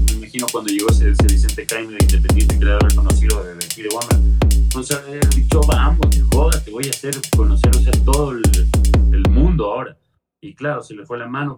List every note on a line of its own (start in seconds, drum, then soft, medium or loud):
0.08 closed hi-hat medium
0.39 closed hi-hat soft
0.48 closed hi-hat medium
0.68 closed hi-hat soft
0.79 closed hi-hat soft
0.88 kick loud
0.88 closed hi-hat medium
1.19 kick loud
1.29 closed hi-hat medium
1.49 closed hi-hat soft
1.69 closed hi-hat medium
2.00 kick medium
2.00 closed hi-hat soft
2.09 closed hi-hat medium
2.29 kick loud
2.29 closed hi-hat soft
2.40 closed hi-hat soft
2.50 kick loud
2.50 closed hi-hat medium
2.81 kick loud
2.90 closed hi-hat medium
3.10 kick medium
3.10 closed hi-hat soft
3.30 closed hi-hat medium
3.61 closed hi-hat soft
3.70 closed hi-hat medium
3.91 closed hi-hat soft
4.01 closed hi-hat soft
4.11 kick loud
4.11 closed hi-hat medium
4.42 kick medium
4.51 closed hi-hat medium
4.71 closed hi-hat soft
4.91 closed hi-hat medium
5.22 kick medium
5.22 closed hi-hat soft
5.31 closed hi-hat medium
5.52 kick medium
5.52 closed hi-hat soft
5.63 closed hi-hat soft
5.72 kick loud
5.72 closed hi-hat medium
6.03 kick medium
6.12 closed hi-hat medium
6.32 kick medium
6.32 closed hi-hat soft
6.52 closed hi-hat medium
6.83 closed hi-hat soft
6.93 closed hi-hat medium
7.13 closed hi-hat soft
7.24 closed hi-hat soft
7.33 kick loud
7.33 closed hi-hat medium
7.64 kick medium
7.73 closed hi-hat medium
7.93 kick medium
7.93 closed hi-hat soft
8.13 closed hi-hat medium
8.44 kick medium
8.44 closed hi-hat soft
8.54 closed hi-hat medium
8.74 kick medium
8.74 closed hi-hat soft
8.85 closed hi-hat soft
8.94 kick loud
9.25 kick loud